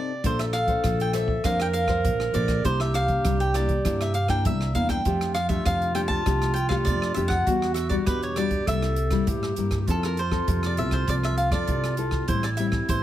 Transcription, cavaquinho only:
Already playing: D5
0.26 C5
0.39 E5
0.53 F5
1.01 G5
1.14 E5
1.45 F5
1.61 G5
1.73 F5
2.35 D5
2.65 C5
2.81 E5
2.95 F5
3.40 G5
3.55 D5
4.02 E5
4.15 F5
4.30 G5
4.46 E5
4.75 F5
4.90 G5
5.34 F5
5.49 E5
5.66 F5
5.95 G5
6.08 A5
6.54 G5
6.69 F5
6.85 D5
7.14 E5
7.28 F#5
7.74 E5
7.89 D5
8.07 B4
8.23 C#5
8.37 D5
8.68 E5
9.90 A4
10.06 A#4
10.19 C5
10.66 D5
10.78 E5
10.93 C5
11.09 D5
11.24 E5
11.38 F5
11.52 D5
12.28 C5
12.44 D5
12.57 E5
12.89 C5

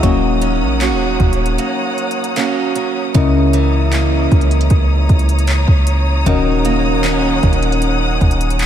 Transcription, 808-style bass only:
0.03 D#1
0.62 A#1
0.91 D#1
1.20 D#1
3.15 C#2
4.32 C#2
4.71 C#2
5.10 C#2
5.68 C#2
6.27 D#1
7.43 D#1
8.22 D#1

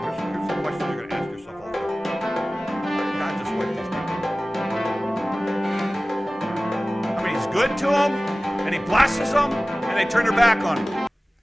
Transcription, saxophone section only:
3.14 C3
3.29 E3
3.44 F3
5.63 F3
5.71 F3
5.93 D3
6.10 C3
8.12 D3
8.19 E3
8.27 F3
8.52 E3
8.58 F3

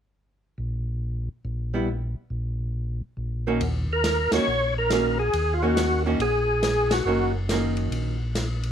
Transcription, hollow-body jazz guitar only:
1.74 G3 B3 E4
3.47 D#3 A#3 C#4 F#4
4.32 D#3 A#3 C#4 F#4
4.92 D#3 A#3 C#4 F#4
5.62 D#3 A#3 C#4 F#4
6.06 D#3 A#3 C#4 F#4
7.07 D#3 A#3 C#4 F#4
7.50 D#3 A#3 C#4 F#4

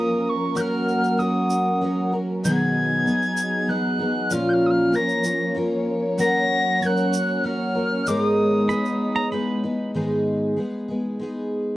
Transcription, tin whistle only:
Already playing: D#6
0.25 C#6 D#6
0.56 F6 G6
1.18 D#6
2.44 G#6
3.69 F#6
4.32 F6
4.49 G6
4.53 F6
4.66 D#6
4.70 F6
4.95 A#6
6.20 A#6
6.82 F#6 G#6
7.44 F6
8.07 D6
8.25 D#6

